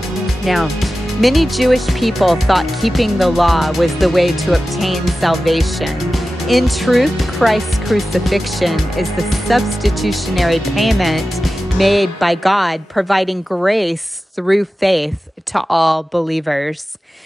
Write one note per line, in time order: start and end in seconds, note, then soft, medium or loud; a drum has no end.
0.00 0.15 G#1 loud
0.00 3.44 D#3 medium
0.00 0.28 F#3 medium
0.00 1.33 G#3 medium
0.00 3.44 B3 medium
0.00 0.28 F#4 loud
0.00 1.33 G#4 medium
0.00 closed hi-hat medium
0.00 cabasa medium
0.16 0.28 G#2 medium
0.16 closed hi-hat medium
0.16 cabasa medium
0.29 0.41 G#1 loud
0.29 kick loud
0.29 closed hi-hat loud
0.29 cabasa medium
0.43 0.55 G#1 medium
0.43 0.59 G#3 medium
0.43 0.59 G#4 medium
0.43 closed hi-hat medium
0.56 0.68 G#1 loud
0.56 closed hi-hat medium
0.56 cabasa medium
0.69 0.81 G#1 medium
0.69 0.86 G#3 medium
0.69 0.86 G#4 medium
0.69 closed hi-hat medium
0.69 cabasa soft
0.82 0.94 G#1 loud
0.82 kick loud
0.82 snare loud
0.82 closed hi-hat loud
0.82 cabasa medium
0.95 1.08 G#1 medium
0.95 1.21 G#3 medium
0.95 1.21 G#4 loud
0.95 closed hi-hat medium
0.95 cabasa medium
1.08 1.21 G#1 loud
1.08 closed hi-hat medium
1.08 cabasa medium
1.22 1.34 G#1 medium
1.22 closed hi-hat medium
1.22 cabasa soft
1.35 1.47 B1 loud
1.35 3.46 F#3 medium
1.35 1.60 F#3 medium
1.35 3.46 F#4 medium
1.35 1.60 F#4 loud
1.35 kick loud
1.35 closed hi-hat loud
1.35 cabasa medium
1.48 1.61 F#1 medium
1.48 closed hi-hat medium
1.48 cabasa soft
1.62 1.74 F#1 loud
1.62 closed hi-hat medium
1.62 cabasa medium
1.76 1.87 F#1 medium
1.76 2.00 F#3 medium
1.76 2.00 F#4 loud
1.76 closed hi-hat medium
1.76 cabasa soft
1.88 2.01 B1 loud
1.88 kick loud
1.88 snare loud
1.88 closed hi-hat loud
1.88 cabasa medium
2.02 2.14 B1 medium
2.02 closed hi-hat medium
2.15 2.27 B1 loud
2.15 2.40 F#3 medium
2.15 2.40 F#4 loud
2.15 closed hi-hat medium
2.15 cabasa medium
2.28 2.41 B1 medium
2.28 closed hi-hat medium
2.28 cabasa soft
2.41 2.54 B1 loud
2.41 kick loud
2.41 closed hi-hat loud
2.41 cabasa medium
2.55 2.67 B1 medium
2.55 2.72 D#3 medium
2.55 2.72 D#4 medium
2.55 snare soft
2.55 closed hi-hat medium
2.68 2.80 B1 loud
2.68 closed hi-hat medium
2.68 cabasa medium
2.81 2.94 B1 medium
2.81 2.98 C#3 medium
2.81 2.98 C#4 medium
2.81 closed hi-hat medium
2.81 cabasa soft
2.95 3.07 F#1 loud
2.95 kick loud
2.95 snare loud
2.95 closed hi-hat loud
2.95 cabasa medium
3.08 3.20 F#1 medium
3.08 3.33 B2 medium
3.08 3.33 B3 loud
3.08 closed hi-hat medium
3.08 cabasa soft
3.21 3.33 F#1 loud
3.21 closed hi-hat medium
3.21 cabasa medium
3.35 3.47 F#1 medium
3.35 closed hi-hat medium
3.35 cabasa soft
3.48 3.60 C#2 loud
3.48 5.58 F3 medium
3.48 3.73 F3 medium
3.48 5.58 G#3 medium
3.48 5.58 C#4 medium
3.48 3.73 F4 loud
3.48 5.58 G#4 medium
3.48 kick loud
3.48 closed hi-hat medium
3.48 cabasa medium
3.61 3.73 C#2 medium
3.61 snare soft
3.61 closed hi-hat medium
3.74 3.86 C#2 medium
3.74 closed hi-hat medium
3.74 cabasa medium
3.88 4.00 C#2 medium
3.88 4.13 D#3 medium
3.88 4.13 D#4 loud
3.88 closed hi-hat medium
3.88 cabasa soft
4.01 4.13 C#2 loud
4.01 kick loud
4.01 snare loud
4.01 closed hi-hat medium
4.01 cabasa medium
4.14 4.26 C#2 medium
4.14 closed hi-hat medium
4.27 4.40 C#2 medium
4.27 4.52 D#3 medium
4.27 4.52 D#4 loud
4.27 closed hi-hat medium
4.27 cabasa medium
4.41 4.53 G#1 medium
4.41 closed hi-hat medium
4.41 cabasa medium
4.54 4.66 C#2 loud
4.54 kick loud
4.54 closed hi-hat medium
4.54 cabasa medium
4.67 4.79 C#2 medium
4.67 4.84 F3 medium
4.67 4.84 F4 medium
4.67 closed hi-hat medium
4.81 4.93 C#2 loud
4.81 closed hi-hat medium
4.81 cabasa medium
4.94 5.06 C#2 medium
4.94 5.10 F3 medium
4.94 5.10 F4 medium
4.94 closed hi-hat medium
4.94 cabasa soft
5.07 5.19 C#2 loud
5.07 kick loud
5.07 snare loud
5.07 closed hi-hat loud
5.07 cabasa medium
5.20 5.32 C#2 medium
5.20 5.45 F3 medium
5.20 5.45 F4 loud
5.20 closed hi-hat medium
5.20 cabasa soft
5.34 5.46 C#2 loud
5.34 closed hi-hat medium
5.34 cabasa medium
5.47 5.59 C#2 medium
5.47 closed hi-hat medium
5.47 cabasa soft
5.60 5.72 D#2 loud
5.60 11.67 D#3 medium
5.60 7.71 F#3 medium
5.60 5.85 F#3 medium
5.60 7.71 A#3 medium
5.60 7.71 F#4 medium
5.60 5.85 F#4 loud
5.60 kick loud
5.60 closed hi-hat loud
5.60 cabasa soft
5.73 5.86 A#1 medium
5.73 closed hi-hat medium
5.87 5.99 A#1 medium
5.87 closed hi-hat medium
5.87 cabasa medium
6.00 6.12 A#1 medium
6.00 6.25 F3 medium
6.00 6.25 F4 loud
6.00 closed hi-hat medium
6.00 cabasa soft
6.13 6.25 D#2 loud
6.13 kick loud
6.13 snare loud
6.13 closed hi-hat loud
6.13 cabasa medium
6.27 6.39 D#2 medium
6.27 closed hi-hat medium
6.40 6.52 D#2 loud
6.40 6.65 F3 medium
6.40 6.65 F4 loud
6.40 closed hi-hat medium
6.40 cabasa medium
6.52 6.65 D#2 medium
6.52 closed hi-hat medium
6.52 cabasa soft
6.67 6.79 D#2 loud
6.67 kick loud
6.67 closed hi-hat loud
6.67 cabasa medium
6.79 6.92 D#2 medium
6.79 6.96 F#3 medium
6.79 6.97 F#4 medium
6.79 snare soft
6.79 closed hi-hat medium
6.93 7.05 D#2 loud
6.93 closed hi-hat medium
6.93 cabasa medium
7.06 7.18 D#2 medium
7.06 7.23 F#3 medium
7.06 7.23 F#4 medium
7.06 closed hi-hat medium
7.06 cabasa soft
7.19 7.32 D#2 loud
7.19 kick loud
7.19 snare loud
7.19 closed hi-hat medium
7.19 cabasa medium
7.33 7.45 D#2 medium
7.33 7.58 F#3 medium
7.33 7.58 F#4 loud
7.33 closed hi-hat medium
7.33 cabasa soft
7.46 7.58 D#2 loud
7.46 closed hi-hat medium
7.46 cabasa medium
7.60 7.72 D#2 medium
7.60 closed hi-hat soft
7.60 cabasa soft
7.73 7.85 G#1 loud
7.73 9.83 G#3 medium
7.73 7.98 G#3 medium
7.73 11.67 B3 medium
7.73 9.83 G#4 medium
7.73 7.98 G#4 loud
7.73 kick loud
7.73 closed hi-hat loud
7.73 cabasa medium
7.86 7.98 G#1 medium
7.86 snare soft
7.86 closed hi-hat medium
7.99 8.11 G#1 medium
7.99 closed hi-hat medium
7.99 cabasa medium
8.12 8.25 G#1 medium
8.12 8.37 F#3 medium
8.12 8.37 F#4 loud
8.12 closed hi-hat medium
8.12 cabasa soft
8.26 8.38 G#1 loud
8.26 kick loud
8.26 snare loud
8.26 closed hi-hat medium
8.26 cabasa medium
8.39 8.51 G#1 medium
8.39 closed hi-hat medium
8.52 8.64 G#1 loud
8.52 8.77 F#3 medium
8.52 8.77 F#4 loud
8.52 closed hi-hat medium
8.52 cabasa medium
8.66 8.78 G#2 medium
8.66 closed hi-hat medium
8.66 cabasa soft
8.79 8.91 G#1 loud
8.79 kick loud
8.79 closed hi-hat loud
8.79 cabasa medium
8.92 9.04 G#1 medium
8.92 9.09 G#3 medium
8.92 9.09 G#4 medium
8.92 closed hi-hat medium
9.05 9.17 G#1 medium
9.05 closed hi-hat medium
9.05 cabasa medium
9.19 9.31 G#1 medium
9.19 9.35 G#3 medium
9.19 9.35 G#4 medium
9.19 closed hi-hat medium
9.19 cabasa soft
9.32 9.44 G#1 loud
9.32 kick loud
9.32 snare loud
9.32 closed hi-hat loud
9.32 cabasa medium
9.45 9.57 G#1 medium
9.45 9.70 G#3 medium
9.45 9.70 G#4 loud
9.45 closed hi-hat medium
9.45 cabasa soft
9.58 9.71 G#1 loud
9.58 closed hi-hat medium
9.58 cabasa medium
9.72 9.84 G#1 medium
9.72 closed hi-hat medium
9.72 cabasa soft
9.85 9.97 B1 loud
9.85 10.10 D#3 medium
9.85 11.69 F#3 medium
9.85 10.10 D#4 loud
9.85 11.69 F#4 medium
9.85 kick loud
9.85 closed hi-hat loud
9.85 cabasa medium
9.98 10.10 F#1 medium
9.98 closed hi-hat medium
10.12 10.24 F#1 medium
10.12 closed hi-hat medium
10.12 cabasa medium
10.25 10.37 F#1 medium
10.25 10.50 C#3 medium
10.25 10.50 C#4 loud
10.25 closed hi-hat medium
10.25 cabasa medium
10.38 10.50 B1 loud
10.38 kick loud
10.38 snare loud
10.38 closed hi-hat loud
10.38 cabasa medium
10.52 10.64 B1 medium
10.52 closed hi-hat medium
10.65 10.77 B1 loud
10.65 10.90 C#3 medium
10.65 10.90 C#4 loud
10.65 closed hi-hat medium
10.65 cabasa medium
10.78 10.90 B1 medium
10.78 closed hi-hat medium
10.78 cabasa medium
10.90 11.03 B1 loud
10.90 kick loud
10.90 closed hi-hat loud
10.90 cabasa medium
11.04 11.17 B1 medium
11.04 11.21 D#3 medium
11.04 11.21 D#4 medium
11.04 snare soft
11.04 closed hi-hat medium
11.04 cabasa soft
11.18 11.30 B1 loud
11.18 closed hi-hat medium
11.18 cabasa medium
11.31 11.43 B1 medium
11.31 11.48 F3 medium
11.31 11.48 F4 medium
11.31 closed hi-hat medium
11.31 cabasa soft
11.44 11.56 F#1 loud
11.44 kick loud
11.44 snare loud
11.44 closed hi-hat loud
11.44 cabasa medium
11.58 11.70 F#1 medium
11.58 11.71 F#3 medium
11.58 11.71 F#4 loud
11.58 closed hi-hat medium
11.58 cabasa medium
11.71 11.96 G#1 loud
11.71 11.96 D#3 medium
11.71 11.96 G#3 medium
11.71 11.96 B3 medium
11.71 11.91 G#4 loud
11.71 11.96 G#4 medium
11.71 kick loud
11.71 crash medium